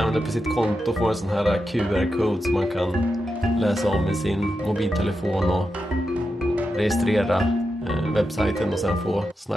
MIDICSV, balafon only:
0, 0, Header, 1, 2, 480
1, 0, Start_track
1, 0, Tempo, 330033
1, 1399, Time_signature, 12, 3, 24, 8
1, 13558, End_track
2, 0, Start_track
2, 0, Title_t, "Balafon"
2, 0, Program_c, 0, 12
2, 0, Note_on_c, 0, 51, 90
2, 194, Note_on_c, 0, 63, 68
2, 437, Note_off_c, 0, 51, 0
2, 652, Note_off_c, 0, 63, 0
2, 670, Note_on_c, 0, 63, 88
2, 919, Note_on_c, 0, 72, 67
2, 1153, Note_on_c, 0, 70, 67
2, 1154, Note_off_c, 0, 63, 0
2, 1400, Note_on_c, 0, 53, 85
2, 1635, Note_off_c, 0, 70, 0
2, 1638, Note_off_c, 0, 72, 0
2, 1876, Note_on_c, 0, 72, 69
2, 1879, Note_off_c, 0, 53, 0
2, 2106, Note_off_c, 0, 72, 0
2, 2121, Note_on_c, 0, 53, 81
2, 2123, Note_on_c, 0, 72, 69
2, 2599, Note_off_c, 0, 53, 0
2, 2606, Note_on_c, 0, 67, 73
2, 2840, Note_off_c, 0, 72, 0
2, 2846, Note_on_c, 0, 60, 82
2, 3088, Note_on_c, 0, 65, 67
2, 3321, Note_off_c, 0, 67, 0
2, 3322, Note_off_c, 0, 60, 0
2, 3547, Note_off_c, 0, 65, 0
2, 3565, Note_on_c, 0, 65, 90
2, 3805, Note_on_c, 0, 74, 67
2, 4040, Note_on_c, 0, 72, 67
2, 4041, Note_off_c, 0, 65, 0
2, 4277, Note_on_c, 0, 58, 81
2, 4519, Note_off_c, 0, 72, 0
2, 4521, Note_off_c, 0, 74, 0
2, 4757, Note_off_c, 0, 58, 0
2, 4762, Note_on_c, 0, 77, 69
2, 4979, Note_off_c, 0, 77, 0
2, 4996, Note_on_c, 0, 77, 67
2, 4998, Note_on_c, 0, 58, 78
2, 5478, Note_off_c, 0, 58, 0
2, 5480, Note_on_c, 0, 72, 72
2, 5713, Note_on_c, 0, 51, 86
2, 5717, Note_off_c, 0, 77, 0
2, 5954, Note_on_c, 0, 63, 62
2, 5959, Note_off_c, 0, 72, 0
2, 6195, Note_off_c, 0, 51, 0
2, 6418, Note_off_c, 0, 63, 0
2, 6435, Note_on_c, 0, 63, 80
2, 6681, Note_on_c, 0, 72, 63
2, 6917, Note_off_c, 0, 63, 0
2, 6922, Note_on_c, 0, 70, 69
2, 7155, Note_on_c, 0, 53, 83
2, 7400, Note_off_c, 0, 70, 0
2, 7400, Note_off_c, 0, 72, 0
2, 7635, Note_on_c, 0, 72, 67
2, 7637, Note_off_c, 0, 53, 0
2, 7863, Note_off_c, 0, 72, 0
2, 7881, Note_on_c, 0, 53, 79
2, 7881, Note_on_c, 0, 72, 75
2, 8358, Note_on_c, 0, 67, 67
2, 8360, Note_off_c, 0, 53, 0
2, 8598, Note_on_c, 0, 60, 82
2, 8600, Note_off_c, 0, 72, 0
2, 8842, Note_on_c, 0, 65, 69
2, 9078, Note_off_c, 0, 60, 0
2, 9079, Note_off_c, 0, 67, 0
2, 9308, Note_off_c, 0, 65, 0
2, 9326, Note_on_c, 0, 65, 86
2, 9564, Note_on_c, 0, 74, 64
2, 9802, Note_off_c, 0, 65, 0
2, 9810, Note_on_c, 0, 72, 65
2, 10043, Note_on_c, 0, 58, 83
2, 10282, Note_off_c, 0, 74, 0
2, 10284, Note_off_c, 0, 72, 0
2, 10519, Note_on_c, 0, 77, 67
2, 10521, Note_off_c, 0, 58, 0
2, 10746, Note_off_c, 0, 77, 0
2, 10761, Note_on_c, 0, 58, 88
2, 10764, Note_on_c, 0, 77, 74
2, 11240, Note_off_c, 0, 58, 0
2, 11482, Note_off_c, 0, 77, 0
2, 11483, Note_on_c, 0, 51, 87
2, 11715, Note_on_c, 0, 63, 65
2, 11962, Note_off_c, 0, 51, 0
2, 12180, Note_off_c, 0, 63, 0
2, 12197, Note_on_c, 0, 63, 81
2, 12440, Note_on_c, 0, 72, 67
2, 12679, Note_off_c, 0, 63, 0
2, 12681, Note_on_c, 0, 70, 67
2, 12918, Note_on_c, 0, 53, 85
2, 13161, Note_off_c, 0, 70, 0
2, 13161, Note_off_c, 0, 72, 0
2, 13400, Note_off_c, 0, 53, 0
2, 13402, Note_on_c, 0, 72, 65
2, 13558, Note_off_c, 0, 72, 0
2, 13558, End_track
0, 0, End_of_file